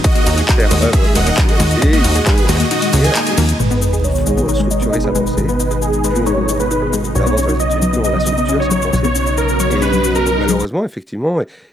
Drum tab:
RD |x-x-x-x-x-x-x-x-|x-x-x-x-x-x-x-x-|----------------|----------------|
HH |xxoxxxoxxooxxxox|xxoxxxoxxxoxxxox|----------------|----------------|
SH |xxxxxxxxx-xxx-xx|xxxxxxxxxxxxxxxx|xxxxxxxxx-xxx-xx|xxxxxxxxx-xxx-xx|
CP |----x-------x---|----x-x-----x---|----------------|----------------|
BD |o---o---o---o---|o---o-----------|----------------|----------------|

RD |----------------|----------------|
HH |----------------|----------------|
SH |xxxxxxxxx-xxx-xx|xxxxxxxxxxxxx-xx|
CP |----------------|----------------|
BD |----------------|----------------|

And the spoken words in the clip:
faire œuvre de rationalité, il faut réfléchir et il faut structurer sa pensée. Et plus on, avance dans les études, plus on la structure, cette pensée. Et malheureusement, effectivement,